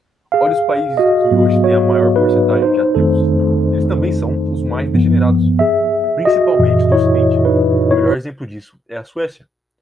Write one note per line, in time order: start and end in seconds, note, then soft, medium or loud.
0.32 0.95 G#4 medium
0.32 1.00 F5 medium
0.97 1.60 F#4 medium
0.97 1.60 D#5 medium
1.31 2.26 G#2 soft
1.31 2.26 F#3 soft
1.31 2.26 B3 medium
1.64 2.14 F#4 medium
1.64 2.13 C#5 medium
2.16 2.60 D#4 medium
2.16 2.59 B4 medium
2.62 2.94 D#4 medium
2.62 2.97 C5 medium
2.95 3.42 F2 soft
2.95 3.42 D#3 soft
2.95 3.42 A3 soft
2.95 3.58 C4 soft
2.95 3.57 A4 medium
4.94 5.40 G2 medium
4.94 5.40 F3 soft
4.94 5.40 B3 medium
5.59 6.22 G#4 medium
5.59 6.27 E5 medium
6.25 6.88 F#4 medium
6.25 6.87 D#5 loud
6.59 8.14 F#2 soft
6.59 8.14 A#2 medium
6.59 8.14 E3 soft
6.92 7.41 E4 medium
6.92 7.46 C#5 medium
7.45 7.88 D#4 medium
7.45 7.88 B4 medium
7.91 8.04 E4 medium
7.91 8.03 C#5 medium